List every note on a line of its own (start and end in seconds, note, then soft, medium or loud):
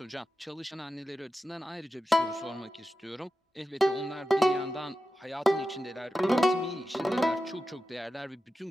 0.00 0.92 E4 medium
2.12 2.41 E4 medium
2.41 2.60 F4 medium
2.60 3.73 F#4 medium
3.81 4.28 G4 medium
4.31 4.39 G4 medium
4.42 5.38 F#4 medium
5.46 6.31 G4 medium
6.15 6.19 E3 soft
6.15 6.36 F#3 soft
6.23 6.29 G3 soft
6.29 6.46 B3 soft
6.29 6.37 C4 soft
6.38 6.42 E4 medium
6.43 7.17 F#4 medium
6.95 6.99 C3 soft
7.00 7.04 E3 soft
7.05 7.21 F#3 soft
7.05 7.11 G3 soft
7.12 7.29 B3 soft
7.18 7.22 C4 soft
7.22 8.63 E4 medium